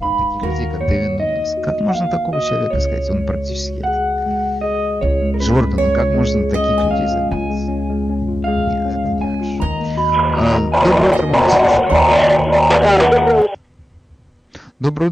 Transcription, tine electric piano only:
0.00 0.39 G#3 medium
0.00 0.05 D#4 medium
0.00 0.45 B4 soft
0.05 0.42 D#4 medium
0.42 2.68 D#3 medium
0.82 1.94 A#3 soft
1.19 2.68 D#4 soft
1.57 2.32 F#4 soft
1.95 2.69 A#3 soft
2.33 2.70 F#4 medium
2.72 4.98 C#3 medium
3.11 4.25 G#3 soft
3.49 4.98 F#4 soft
3.87 4.62 G#4 medium
4.26 5.00 G#3 soft
4.64 5.01 G#4 soft
5.02 7.27 C#3 medium
5.22 5.59 G#3 medium
5.42 5.77 C#4 medium
5.60 6.13 G#3 medium
5.78 6.52 C#4 soft
5.96 7.11 F4 medium
6.14 6.72 G#3 medium
6.34 7.84 G#4 medium
6.54 6.92 C#4 medium
6.73 7.49 G#3 medium
6.94 7.67 C#4 medium
7.12 8.27 F4 medium
7.31 9.56 C#3 medium
7.50 7.88 G#3 medium
7.68 8.08 C#4 medium
7.90 8.46 G#3 medium
8.09 8.84 C#4 soft
8.28 9.40 F4 medium
8.48 9.04 G#3 medium
8.68 9.59 G#4 medium
8.85 9.22 C#4 medium
9.05 9.60 G#3 medium
9.24 9.60 C#4 medium
9.41 9.60 F4 medium
9.60 11.85 D#3 medium
9.80 10.15 A#3 medium
9.97 10.35 F#4 medium
10.16 10.74 A#3 medium
10.36 11.14 F#4 medium
10.57 10.92 A#4 medium
10.75 11.33 A#3 medium
10.93 11.70 A#4 medium
11.15 11.52 F#4 medium
11.35 12.09 A#3 medium
11.53 12.29 F#4 medium
11.72 12.86 A#4 medium
11.90 13.42 D#3 medium
12.10 12.48 A#3 medium
12.30 12.69 F#4 medium
12.50 13.06 A#3 medium
12.70 13.42 F#4 soft
12.87 13.25 A#4 medium
13.08 13.42 A#3 medium
13.26 13.42 A#4 medium

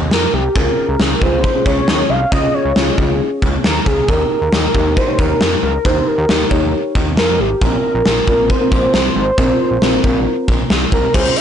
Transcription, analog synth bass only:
0.00 0.13 D#2 loud
0.12 0.27 F2 medium
0.34 0.49 C2 medium
0.56 0.71 C#2 loud
0.89 0.96 C#2 medium
1.00 1.15 C#2 loud
1.22 1.45 C#2 loud
1.66 1.81 C#2 loud
1.88 2.03 D#2 medium
2.10 2.25 C2 medium
2.32 2.47 C#2 loud
2.65 2.73 C#2 loud
2.76 2.92 C#2 loud
2.98 3.21 C#2 loud
3.42 3.58 C#2 loud
3.64 3.80 D#2 loud
3.86 4.02 C#2 medium
4.09 4.24 D#2 loud
4.42 4.49 D#2 loud
4.53 4.68 D#2 loud
4.75 4.98 D#2 loud
5.19 5.34 D#2 medium
5.41 5.56 F2 loud
5.63 5.78 C#2 medium
5.85 6.00 D#2 loud
6.18 6.26 D#2 loud
6.29 6.45 D#2 medium
6.51 6.74 D#2 loud
6.95 7.19 D#2 medium
7.17 7.41 F2 loud
7.39 7.55 G#1 loud
7.62 7.77 A#1 loud
7.95 8.02 A#1 medium
8.06 8.21 A#1 medium
8.28 8.51 A#1 loud
8.72 8.87 A#1 medium
8.94 9.09 C2 medium
9.16 9.31 G#1 medium
9.38 9.53 A#1 loud
9.71 9.79 A#1 medium
9.82 9.97 A#1 loud
10.04 10.27 A#1 loud
10.48 10.64 A#1 medium
10.70 10.86 C2 medium
10.92 11.08 C2 medium
11.14 11.30 C#2 loud

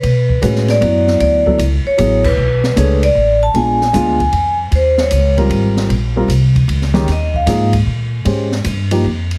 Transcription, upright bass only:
0.03 0.41 B2 medium
0.42 0.80 A2 medium
0.81 1.19 F#2 medium
1.20 1.58 D2 medium
1.58 1.83 C#2 medium
1.85 muted upright bass stroke soft
1.98 2.36 A1 loud
2.37 2.75 B1 medium
2.76 3.14 C#2 medium
3.15 3.53 A1 medium
3.54 3.92 A#1 medium
3.93 4.32 D2 medium
4.32 4.71 F2 medium
4.71 5.10 D#2 medium
5.11 5.49 C#2 medium
5.49 5.88 G#1 medium
5.89 6.27 A#1 medium
6.28 6.67 C2 medium
6.68 7.06 C#2 medium
7.07 7.46 D#2 medium
7.46 7.85 G#2 medium
7.86 8.24 A#2 medium
8.25 8.63 G#2 medium
8.64 9.03 G2 medium
9.04 9.38 F2 medium

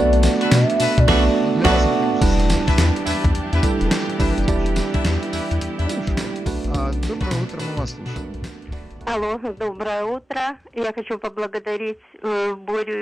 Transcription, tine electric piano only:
0.00 1.08 A3 medium
0.00 1.08 B3 medium
0.00 1.09 D4 medium
0.00 1.09 F#4 medium
0.00 2.22 B4 medium
1.08 1.29 A3 loud
1.08 1.29 B3 loud
1.08 1.29 D4 loud
1.08 1.29 F#4 loud
1.08 1.29 D5 loud
1.65 1.85 A3 loud
1.65 1.85 B3 loud
1.65 1.86 D4 loud
1.65 1.86 F#4 loud
1.65 1.86 D5 loud
2.21 3.09 G3 loud
2.21 3.10 D4 medium
2.21 3.10 E4 medium
2.21 3.10 B4 loud
3.63 4.10 G3 medium
3.63 4.10 D4 medium
3.63 4.11 E4 medium
3.63 4.11 A4 loud
4.19 4.43 G3 medium
4.19 4.43 D4 medium
4.19 4.43 E4 medium
4.19 4.44 B4 loud
4.48 5.36 G3 loud
4.48 5.36 D4 medium
4.48 5.36 E4 medium
4.48 5.36 D5 loud
5.89 6.37 G3 medium
5.89 6.37 D4 medium
5.89 6.37 E4 medium
5.89 6.37 G4 medium
6.46 7.38 A3 medium
6.46 7.38 D4 medium
6.46 7.38 F#4 medium
6.46 7.39 B4 loud
8.16 8.63 A3 medium
8.16 8.63 D4 medium
8.16 8.63 F#4 medium
8.16 8.25 A#4 medium
8.23 8.67 B4 medium
8.72 8.96 A3 medium
8.72 8.96 D4 medium
8.72 8.96 F#4 medium
8.72 8.96 D5 loud
9.01 9.89 A3 medium
9.01 9.89 D4 medium
9.01 9.89 F#4 medium
9.01 9.89 B4 loud
10.42 10.89 A3 medium
10.42 10.90 D4 medium
10.42 10.90 F#4 medium
10.42 10.90 B4 medium
10.98 11.22 A3 medium
10.98 11.22 D4 medium
10.98 11.23 F#4 medium
10.98 11.23 D5 loud

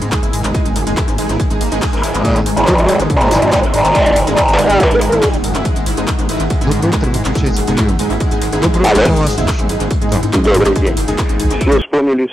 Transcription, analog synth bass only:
0.02 0.10 G#2 medium
0.23 0.31 G#1 medium
0.33 0.42 G#2 loud
0.44 0.52 G#1 medium
0.66 0.73 F#1 medium
0.76 0.84 F#1 loud
0.87 0.95 F#1 medium
1.08 1.16 G#1 medium
1.18 1.27 G#1 loud
1.29 1.37 G#1 medium
1.51 1.59 G#1 medium
1.61 1.69 G#1 loud
1.72 1.80 G#1 medium
1.93 2.01 G#1 medium
2.04 2.12 G#1 loud
2.15 2.22 G#1 medium
2.36 2.44 G#1 medium
2.46 2.54 G#1 loud
2.57 2.65 G#1 medium
2.78 2.86 G#1 medium
2.89 2.97 G#1 loud
2.99 3.07 G#1 medium
3.21 3.29 G#2 medium
3.31 3.40 G#2 loud
3.42 3.50 G#2 medium
3.63 3.71 G#1 medium
3.74 3.82 G#2 loud
3.85 3.93 G#1 medium
4.06 4.14 F#1 medium
4.16 4.25 F#1 loud
4.27 4.35 F#1 medium
4.48 4.56 G#1 medium
4.59 4.67 G#1 loud
4.70 4.78 G#1 medium
4.91 4.99 G#1 medium
5.02 5.10 G#1 loud
5.12 5.20 G#1 medium
5.34 5.42 F#1 medium
5.44 5.52 F#1 loud
5.55 5.63 F#1 loud
5.76 5.84 G#1 medium
5.87 5.95 G#1 loud
5.98 6.05 G#1 medium
6.19 6.27 G#1 medium
6.29 6.37 G#1 loud
6.40 6.48 G#1 medium
6.61 6.69 G#2 medium
6.72 6.80 G#2 loud
6.83 6.91 G#2 medium
7.04 7.12 G#1 medium
7.14 7.23 G#2 loud
7.25 7.33 G#1 loud
7.47 7.54 F#1 medium
7.57 7.65 F#1 loud
7.68 7.76 F#1 loud
7.89 7.97 G#1 medium
7.99 8.08 G#1 loud
8.10 8.18 G#1 medium
8.32 8.39 G#1 medium
8.42 8.50 G#1 loud
8.53 8.61 G#1 medium
8.74 8.82 G#1 medium
8.84 8.93 G#1 loud
8.95 9.03 G#1 medium
9.17 9.24 G#1 medium
9.27 9.35 G#1 loud
9.38 9.46 G#1 medium
9.59 9.67 G#1 medium
9.69 9.78 G#1 loud
9.80 9.88 G#1 medium
10.02 10.10 G#2 medium
10.12 10.20 G#2 loud
10.23 10.31 G#2 medium
10.44 10.52 G#1 medium
10.55 10.63 G#2 loud
10.66 10.73 G#1 medium
10.87 10.95 F#1 medium
10.97 11.06 F#1 loud
11.08 11.16 F#1 medium
11.29 11.37 G#1 medium
11.40 11.48 G#1 loud
11.51 11.59 G#1 medium
11.72 11.80 G#1 medium

